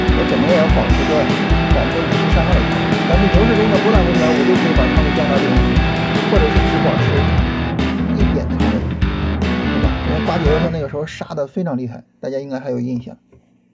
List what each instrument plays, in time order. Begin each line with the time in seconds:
Already playing: overdriven electric guitar F#4
0.08 overdriven electric guitar F#3 B3 D4, kick, ride
0.12 overdriven electric guitar F#4
0.29 ride
0.48 overdriven electric guitar B2 F#3 B3 D4 F#4, snare, ride
0.69 overdriven electric guitar B3 D4 F#4, kick, ride
0.89 overdriven electric guitar E2 B2 E3 G3 E4 G4, kick, crash
1.11 ride
1.29 overdriven electric guitar E3 G3 E4 G4, snare, ride
1.50 overdriven electric guitar G3 E4 G4, kick, ride
1.54 overdriven electric guitar E3
1.70 overdriven electric guitar E3 G3 E4 G4, kick, ride
1.91 ride
2.12 overdriven electric guitar E2 B2 E3 G3 E4 G4, snare, ride
2.31 overdriven electric guitar E3 G3 E4 G4, kick, ride
2.52 overdriven electric guitar E2 B2 E3 G3 E4 G4, kick, ride
2.72 ride
2.92 overdriven electric guitar E3 G3 E4 G4, snare, ride
3.13 overdriven electric guitar E3 G3 E4 G4, kick, ride
3.34 overdriven electric guitar E3 G3 E4 G4, kick, ride
3.55 ride
3.73 overdriven electric guitar E2 B2 E3 G3 E4, snare, ride
3.77 overdriven electric guitar G4
3.94 overdriven electric guitar F#3 B3 D4 F#4, kick, ride
3.98 overdriven electric guitar B2
4.14 overdriven electric guitar B2 F#3 B3 D4 F#4, crash
4.36 ride
4.55 overdriven electric guitar F#3 B3 D4 F#4, snare, ride
4.75 overdriven electric guitar B3 D4 F#4, kick, ride
4.95 overdriven electric guitar F#3 B3 D4 F#4, kick, ride
5.16 ride
5.34 overdriven electric guitar B2 F#3 B3 D4 F#4, snare, ride
5.56 overdriven electric guitar B3 D4 F#4, kick, ride
5.74 overdriven electric guitar E2 B2 E3 G3 E4, kick, ride
5.78 overdriven electric guitar G4
5.96 ride
6.15 overdriven electric guitar E3 G3 E4 G4, snare, ride
6.36 overdriven electric guitar E3 G3 E4 G4, kick, ride
6.55 overdriven electric guitar E3 G3 E4 G4, kick, snare
6.65 snare
6.77 high tom
6.87 high tom
6.97 overdriven electric guitar E2 B2 E3 G3 E4 G4, mid tom
7.08 mid tom
7.17 overdriven electric guitar E3 G3 E4 G4, floor tom
7.28 floor tom
7.38 overdriven electric guitar E2 B2 E3, kick, floor tom
7.58 floor tom
7.70 overdriven electric guitar E2 B2
7.79 overdriven electric guitar C3 G3, snare, floor tom
7.89 muted overdriven electric guitar stroke
7.98 overdriven electric guitar E2 B2, floor tom
8.09 overdriven electric guitar E2 B2
8.19 overdriven electric guitar E2 B2, kick, floor tom
8.31 overdriven electric guitar E2 B2
8.41 floor tom
8.50 overdriven electric guitar E2 B2
8.60 overdriven electric guitar D3 A3, snare, floor tom
8.70 overdriven electric guitar E2 B2
8.81 floor tom
8.92 muted overdriven electric guitar stroke
9.02 overdriven electric guitar G2 D3 G3, kick, floor tom
9.23 floor tom
9.34 overdriven electric guitar E2 B2
9.42 overdriven electric guitar B2 F#3 B3, snare, floor tom
9.63 overdriven electric guitar D3 A3 D4, floor tom
9.83 overdriven electric guitar C3 G3 C4, kick, floor tom
10.04 overdriven electric guitar E2 B2, floor tom
10.15 overdriven electric guitar D3 A3
10.25 overdriven electric guitar E2 B2 E3, snare
10.36 high tom
10.45 overdriven electric guitar E3 G3 B3 E4, kick, crash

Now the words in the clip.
我怎么也要保持个。百分之五十上下的仓位，但是牛市中的波段回调，我就可以把仓位降到零，或者是只保持一点仓位，对吧？因为八九月份那个时候杀的非常厉害，大家应该还有印象